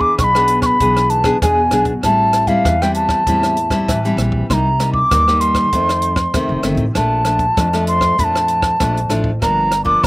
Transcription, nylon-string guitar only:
Already playing: E3 B3 D4 G#4
0.19 B2
0.35 B3 D4 G#4
0.81 E3 B3 D4 G#4
1.24 B3 D4 G#4
1.42 B2 B3 D4 G#4
1.72 B3 D4 G#4
2.04 A2 G3 C4 E4
2.48 G3 C4 E4
2.66 E3
2.82 G3 C4 E4
3.28 A2 G3 C4 E4
3.71 G3 C4 E4
3.89 E3
4.05 G3 C4 E4
4.50 C3 G3 A#3 D#4
4.80 G3 A#3 D#4
5.12 G2 G3 A#3 D#4
5.28 G3 A#3 D#4
5.73 F2 D#3 A3 C4
6.34 C3 D#3 A3 C4
6.63 D#3 A3 C4
6.96 A#2 F3 A3 D4
7.25 F3 A3 D4
7.57 F2 F3 A3 D4
7.73 F3 A3 D4
8.18 A#2 F3 A3 D4
8.80 F2 F3 A3 D4
9.10 F3 A3 D4
9.42 G2 F3 A#3 D4
9.85 F3 A#3 D4

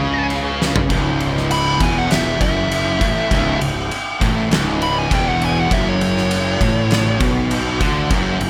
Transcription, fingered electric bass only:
Already playing: C#2
0.90 C#1
1.80 E1
2.41 F#1
3.01 A1
3.31 C#1
3.61 C#1
4.21 A1
4.50 C#1
5.11 E1
5.71 F#1
6.61 A1
7.20 B1
7.81 D2
8.11 F#1
8.41 F#1

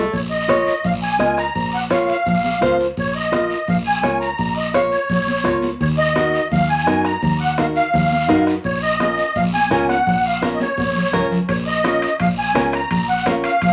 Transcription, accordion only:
0.13 C#5
0.30 D#5
0.85 F5
1.03 G#5
1.39 A#5
1.74 F#5
1.91 F5
2.10 F5
2.99 C#5
3.16 D#5
3.69 F5
3.86 G#5
4.20 A#5
4.56 D#5
4.74 F5
4.91 C#5
5.80 C#5
5.98 D#5
6.52 F5
6.69 G#5
7.04 A#5
7.40 F#5
7.59 F5
7.76 F5
8.65 C#5
8.83 D#5
9.36 F5
9.53 G#5
9.89 F#5
10.25 F5
10.43 F5
10.53 D#5
10.61 C#5
11.49 C#5
11.67 D#5
12.21 F5
12.39 G#5
12.74 A#5
13.09 F#5
13.26 F5
13.44 F5

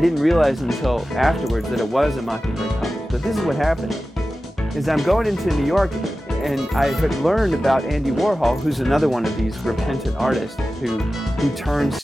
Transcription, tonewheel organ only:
0.16 B3 E4
0.69 G#3 A3 B3 E4
1.10 G#3 A3 B3 E4
1.22 G#3 A3 B3 E4
1.63 G#3 A3 B3 E4
2.03 G#3 A3 B3 E4
2.30 B3 E4
2.84 G#3 A3 B3 E4
3.25 G#3 A3 B3 E4
3.37 G#3 A3 B3 E4
3.78 G#3 A3 B3 E4
4.17 G#3 A3 B3 E4
4.44 B3 E4
4.97 G#3 A3 B3 E4
5.38 G#3 A3 B3 E4
5.50 G#3 A3 B3 E4
5.91 G#3 A3 B3 E4
6.30 G#3 A3 B3 E4
6.57 B3 E4
7.10 G#3 A3 B3 E4
7.52 G#3 A3 B3 E4
7.64 G#3 A3 B3 E4
8.04 G#3 A3 B3 E4
8.44 G#3 A3 B3 E4
8.71 B3 E4
9.24 G#3 A3 B3 E4
9.65 G#3 A3 B3 E4
9.78 G#3 A3 B3 E4
10.19 G#3 A3 B3 E4
10.58 G#3 A3 B3 E4
10.85 B3 E4
11.38 G#3 A3 B3 E4
11.79 G#3 A3 B3 E4
11.91 G#3 A3 B3 E4

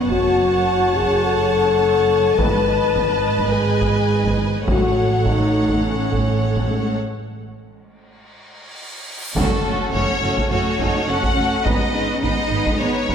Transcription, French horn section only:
0.10 F#4
0.97 G#4
1.25 A4
2.39 B4
3.53 G#4
4.69 F#4
5.25 D#4
5.83 C#4
6.68 G#3
9.34 A3 C#4
11.66 G#3
12.80 B3

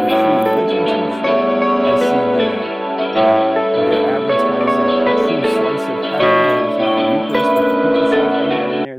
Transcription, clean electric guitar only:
0.08 A2 G3 C#4 E4
0.67 G3 C#4 E4
0.86 A2 G3 C#4 E4
1.25 A2 G3 C#4 E4
1.83 G3 C#4 E4
2.00 A2 G3 C#4 E4
2.38 A2 G3 C#4 E4
2.60 G3 C#4 E4
2.98 G3 C#4 E4
3.15 A2 G3 C#4 E4
3.35 G3 C#4 E4
3.74 G3 C#4 E4
3.91 A2 G3 C#4 E4
4.29 A2 G3 C#4 E4
4.88 G3 C#4 E4
5.06 A2 G3 C#4 E4
5.26 G3 C#4 E4
5.43 A2 G3 C#4 E4
5.63 G3 C#4 E4
6.02 G3 C#4 E4
6.19 B2 A3 D4 E4
6.42 A3 D4 E4
6.79 A3 D4 E4
6.97 B2 A3 D4 E4
7.33 B2 A3 D4 E4
7.94 A3 D4 E4
8.11 B2 A3 D4 E4
8.31 A3 D4 E4
8.50 B2 A3 D4 E4
8.70 A3 D4 E4

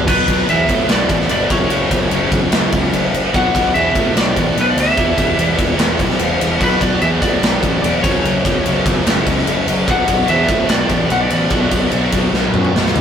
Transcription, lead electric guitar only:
0.09 B4
0.50 E5
0.92 D5
1.31 D5
1.51 C#5
3.36 F#5
3.74 E5
4.18 D5
4.28 D5
4.61 B4
4.70 D5
4.80 E5
6.64 B4
6.83 D5
6.95 D5
7.02 E5
7.22 D5
7.82 D5
8.03 C#5
9.91 F#5
10.29 E5
10.70 D5
10.81 D5
11.12 F#5
11.21 D5
11.32 D5

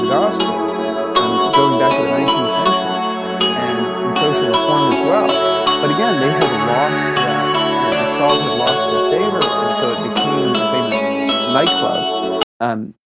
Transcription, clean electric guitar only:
Already playing: F#4
0.40 G#4
1.16 F#4
1.54 E4
1.91 C#4
2.28 E4
2.66 F#4
3.41 G#4
4.16 F#4
4.54 E4
4.91 C#4
5.29 E4
5.67 F#4
6.42 G#4
7.17 F#4
7.55 E4
7.92 D4
8.30 F#4
8.67 F#4
9.42 G#4
10.17 F#4
10.55 E4
10.92 C#4
11.29 E4
11.67 F#4

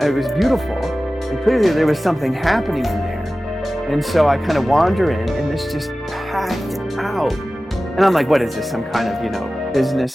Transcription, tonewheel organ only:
Already playing: D4 F4 G4 D5
0.41 E4 C5
2.87 D#4 F4 A4 C5
5.29 D4 D5
6.49 A#3 G4 C5
7.71 F#3 C4 D#4 A#4

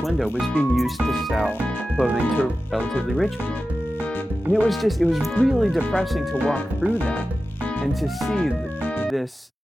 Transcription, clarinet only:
0.40 D#6
0.55 C#6
0.85 B5
1.00 D#6
1.30 A#5
1.45 G#5
1.60 G#5
1.76 G#5
2.70 B4
2.80 G#4
2.90 C#5
3.00 B4
3.09 G#4
3.20 C#5
3.29 B4
3.39 G#4
3.49 C#5
3.59 A#4
5.11 B4
5.20 G#4
5.30 C#5
5.41 B4
5.51 G#4
5.61 C#5
5.71 B4
5.81 G#4
5.92 C#5
6.01 C#5
7.91 D#5
8.06 F#5
8.36 G#5
8.51 D#5
8.66 C#5
8.81 D#5

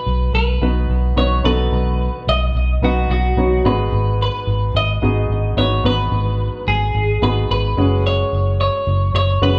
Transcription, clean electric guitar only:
Already playing: B4
0.35 B4
1.18 C#5
1.45 B4
2.29 D#5
2.84 F#4
3.11 F#4
3.66 B4
4.22 B4
4.77 D#5
5.58 C#5
5.86 B4
6.68 G#4
7.23 B4
7.51 B4
8.07 C#5
8.61 C#5
9.16 C#5
9.43 B4

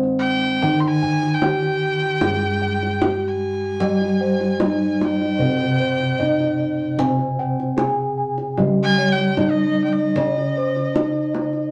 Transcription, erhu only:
0.19 G5
0.80 C6
0.88 G#5
1.34 G5
3.28 G#5
5.04 G5
8.83 G#5
9.12 G5
9.40 G5
9.51 D#5
9.84 G5
9.92 D#5

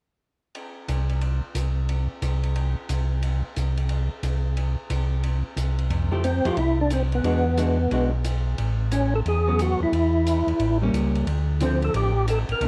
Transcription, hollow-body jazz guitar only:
6.12 F3 A3 E4 G4
6.45 F3 A3 E4 G4
7.24 E3 G#3 D4 F#4
7.57 E3 G#3 D4 F#4
7.91 E3 G#3 D4 F#4
9.47 F#3 B3 C#4
10.82 G3 A#3 C#4
11.61 D3 F3 C4 E4
12.62 E3 A#3 D4

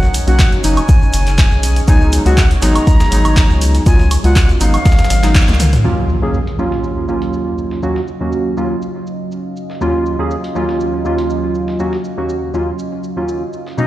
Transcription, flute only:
Already playing: F#5
0.28 F#5
0.64 G#5
1.88 G#5
2.26 F#5
2.62 A#5
3.86 G#5
4.24 F#5
4.61 F5
13.78 D#5

